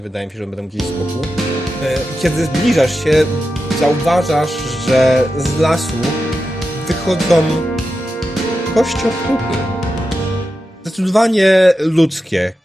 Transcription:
0.79 G1 G2 D3 A3 C4 D4 F4 A4, kick, closed hi-hat
1.09 closed hi-hat
1.23 G1, kick
1.37 C4 D4 F4 C5, snare, closed hi-hat
1.67 G1, kick, closed hi-hat
1.96 kick, closed hi-hat
2.11 closed hi-hat
2.25 G1, kick, closed hi-hat
2.54 G1, snare, closed hi-hat
2.83 G1, closed hi-hat
3.12 G1 G2 G3 A#3 D4 G4 A#4, kick, closed hi-hat
3.41 closed hi-hat
3.56 G1, kick, closed hi-hat
3.70 A#3 D4 G4 A#4, snare, closed hi-hat
4.00 G1, closed hi-hat
4.29 closed hi-hat
4.44 closed hi-hat
4.58 G1, closed hi-hat
4.87 G1, snare, closed hi-hat
5.16 G1, closed hi-hat
5.45 G1 G2 D#3 A#3 D#4 G4 A#4, kick, closed hi-hat
5.74 closed hi-hat
5.89 G1, kick, closed hi-hat
6.03 A#3 D#4 G4 A#4, snare, clap, closed hi-hat
6.32 G1, kick, closed hi-hat
6.62 kick, closed hi-hat
6.91 G1 D5 F5, kick, closed hi-hat
7.05 C5 D#5
7.20 G1 A#4 D5, snare, clap, closed hi-hat
7.35 G4 A#4
7.49 F1 C3 F3 A#3 C4 F4 A#4, closed hi-hat
7.78 kick, closed hi-hat
8.07 closed hi-hat
8.22 F1, kick
8.36 A#3 C4 F4 A4, snare, clap, closed hi-hat
8.44 A#4
8.66 F1 C6, closed hi-hat
8.81 A#5
8.95 G5, kick, snare
9.10 snare
9.24 F1 F5
9.39 high tom
9.53 F1 F5, clap, mid tom
9.82 F1, floor tom
9.98 floor tom
10.11 G1 G2 D3 G3 A#3 D4 G4 A#4, kick, clap, crash

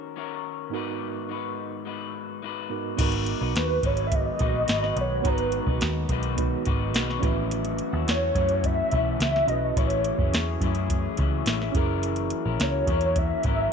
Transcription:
Already playing: D#3 F#3 C#4 D#4 F#4 A#4
0.16 D#3 C#4 F#4 A#4
0.70 G#2 G#3 B3 D#4 F#4
0.74 D#4 F#4 A#4 B4
1.29 G#3 D#4 F#4 B4
1.85 G#3 D#4 F#4 B4
2.42 G#3 D#4 F#4 B4
2.69 G#2 B3 D#4 F#4 A#4
2.97 G#1 D#3 F#3 G#3 B3 D#4 F#4 B4, kick, closed hi-hat, crash
3.02 A#4
3.12 closed hi-hat
3.26 closed hi-hat
3.41 B1 D#4 F#4 B4
3.55 D#2 B4, snare, closed hi-hat
3.83 G#1 G#3 D#4 F#4 B4 C#5, kick, closed hi-hat
3.97 closed hi-hat
4.07 E5
4.12 D#5, kick, closed hi-hat
4.39 A#1 G#3 D#4 F#4 B4, kick, closed hi-hat
4.68 G#1 G#3 D#4 F#4 B4, snare, closed hi-hat
4.81 D#4 F#4 B4, snare
4.96 B1 C#5, closed hi-hat
5.22 G#1 G#3 B3 D#4 F#4 B4, kick, closed hi-hat
5.27 B4 A#5
5.38 closed hi-hat
5.52 closed hi-hat
5.66 B1 D#4 F#4 B4, kick
5.81 D#2, snare, closed hi-hat
6.09 B1 G#3 D#4 F#4 B4, kick, closed hi-hat
6.23 closed hi-hat
6.36 B3 D#4 F#4 B4, kick, closed hi-hat
6.65 G#1 G#3 D#4 F#4 B4, kick, closed hi-hat
6.94 B1 G#3 D#4 F#4 B4, snare, closed hi-hat
7.07 D#4 F#4 B4, snare
7.20 A1 A2 E3 F#3 A3 C#4 E4 F#4, kick, closed hi-hat
7.24 B4
7.51 closed hi-hat
7.65 closed hi-hat
7.78 closed hi-hat
7.93 D#2 F#3 C#4 E4
8.07 E2 C#5, snare, closed hi-hat
8.34 F#2 A2 F#3 C#4 E4, kick, closed hi-hat
8.49 closed hi-hat
8.63 E5, kick, closed hi-hat
8.91 B1 A2 F#3 C#4 E4, kick, closed hi-hat
9.19 C#2 A2 F#3 C#4 E4 E5, snare, closed hi-hat
9.34 F#3 C#4 E4, snare
9.46 B1 C#4 E4 F#4 G#4 D#5, closed hi-hat
9.52 B4
9.77 A1 A2 F#3 C#4 E4 C#5, kick, closed hi-hat
9.90 closed hi-hat
10.04 closed hi-hat
10.19 F#1 F#3 C#4 E4, kick
10.33 E2, snare, closed hi-hat
10.61 F#2 A2 F#3 C#4 E4, kick, closed hi-hat
10.75 closed hi-hat
10.89 kick, closed hi-hat
11.17 C#2 A2 F#3 C#4 E4, kick, closed hi-hat
11.45 A1 A2 F#3 C#4 E4, snare, closed hi-hat
11.61 F#3 C#4 E4, snare
11.72 F#1 E3 F#3 A#3 C#4 E4 F#4 G#4, kick, closed hi-hat
11.77 A#4
12.03 closed hi-hat
12.16 closed hi-hat
12.30 closed hi-hat
12.45 A#1 C#4 E4 A#4
12.60 C#2 C#5, snare, closed hi-hat
12.87 E2 F#3 C#4 E4 A#4, kick, closed hi-hat
13.01 closed hi-hat
13.16 E5, kick, closed hi-hat
13.43 G#1 F#3 C#4 E4 A#4, kick, closed hi-hat

